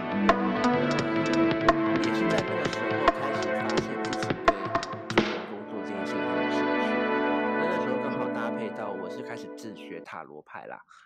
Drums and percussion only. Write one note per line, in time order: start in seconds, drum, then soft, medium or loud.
0.12 mid tom soft
0.29 snare loud
0.29 closed hi-hat medium
0.29 mid tom medium
0.56 mid tom soft
0.64 closed hi-hat medium
0.74 mid tom medium
0.91 closed hi-hat soft
0.99 kick loud
0.99 closed hi-hat medium
0.99 mid tom medium
1.16 mid tom medium
1.26 closed hi-hat soft
1.33 closed hi-hat medium
1.43 mid tom medium
1.51 kick loud
1.61 mid tom medium
1.69 snare loud
1.69 closed hi-hat medium
1.86 mid tom medium
1.96 kick medium
2.04 closed hi-hat medium
2.04 mid tom medium
2.31 closed hi-hat soft
2.31 mid tom medium
2.38 kick loud
2.38 closed hi-hat medium
2.48 mid tom medium
2.65 kick loud
2.65 closed hi-hat soft
2.73 closed hi-hat medium
2.73 mid tom medium
2.91 mid tom medium
3.08 snare loud
3.08 closed hi-hat medium
3.18 mid tom medium
3.35 mid tom medium
3.43 closed hi-hat medium
3.60 mid tom medium
3.70 closed hi-hat soft
3.77 kick loud
3.77 closed hi-hat medium
3.77 mid tom medium
4.05 closed hi-hat soft
4.05 mid tom medium
4.13 closed hi-hat medium
4.23 closed hi-hat soft
4.23 mid tom medium
4.30 kick loud
4.48 snare loud
4.48 closed hi-hat medium
4.48 mid tom medium
4.65 mid tom medium
4.75 kick medium
4.75 snare soft
4.83 closed hi-hat medium
4.93 mid tom medium
5.10 closed hi-hat soft
5.10 mid tom medium
5.18 kick loud
5.18 snare loud